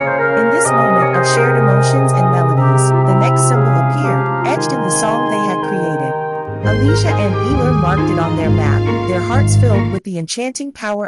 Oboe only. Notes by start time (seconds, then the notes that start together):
Already playing: F5
0.17 F5
0.65 D#5
1.13 D#5
2.57 E5
3.04 E5
3.54 F5
4.55 G#5
5.63 G5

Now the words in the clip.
In this moment of shared emotions and melodies, the next symbol appeared, etched in the song they had created. Elysia and Aelar marked it on their map, their hearts filled with the enchanting power